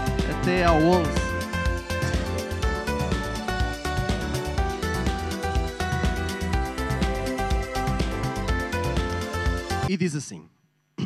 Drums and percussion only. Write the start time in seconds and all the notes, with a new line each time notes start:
0.06 kick, closed hi-hat, high tom
0.19 kick, snare, closed hi-hat
0.32 closed hi-hat
0.43 closed hi-hat, high tom
0.57 closed hi-hat
0.68 kick, closed hi-hat
0.80 closed hi-hat
0.93 closed hi-hat
1.05 closed hi-hat, high tom
1.16 kick, snare, closed hi-hat
1.29 closed hi-hat
1.41 closed hi-hat
1.53 closed hi-hat
1.66 kick, closed hi-hat
1.77 closed hi-hat
1.90 closed hi-hat
2.02 closed hi-hat, high tom
2.14 kick, snare, closed hi-hat
2.26 closed hi-hat
2.38 closed hi-hat
2.51 closed hi-hat
2.62 kick, closed hi-hat
2.75 closed hi-hat
2.87 closed hi-hat
2.99 closed hi-hat, high tom
3.12 kick, snare, closed hi-hat
3.24 closed hi-hat
3.35 closed hi-hat
3.48 closed hi-hat
3.60 kick, closed hi-hat
3.73 closed hi-hat
3.85 closed hi-hat
3.97 kick, closed hi-hat, high tom
4.09 kick, snare, closed hi-hat
4.21 closed hi-hat
4.34 closed hi-hat, high tom
4.45 closed hi-hat
4.58 kick, closed hi-hat
4.70 closed hi-hat
4.83 closed hi-hat
4.94 closed hi-hat, high tom
5.06 kick, snare, closed hi-hat
5.19 closed hi-hat
5.31 closed hi-hat
5.43 closed hi-hat
5.55 kick, closed hi-hat
5.67 closed hi-hat
5.80 closed hi-hat
5.92 closed hi-hat, high tom
6.03 kick, snare, closed hi-hat
6.16 closed hi-hat
6.29 closed hi-hat
6.41 closed hi-hat
6.53 kick, closed hi-hat
6.65 closed hi-hat
6.78 closed hi-hat
6.90 closed hi-hat, high tom
7.01 kick, snare, closed hi-hat
7.15 closed hi-hat
7.26 closed hi-hat
7.38 closed hi-hat
7.50 kick, closed hi-hat
7.63 closed hi-hat
7.75 closed hi-hat
7.87 kick, closed hi-hat, high tom
7.99 kick, snare, closed hi-hat
8.11 closed hi-hat
8.23 closed hi-hat, high tom
8.36 closed hi-hat
8.48 kick, closed hi-hat
8.60 closed hi-hat
8.72 closed hi-hat
8.84 closed hi-hat, high tom
8.97 kick, snare, closed hi-hat
9.10 closed hi-hat
9.21 closed hi-hat
9.33 closed hi-hat
9.46 kick, closed hi-hat
9.57 closed hi-hat
9.70 closed hi-hat
9.83 closed hi-hat, high tom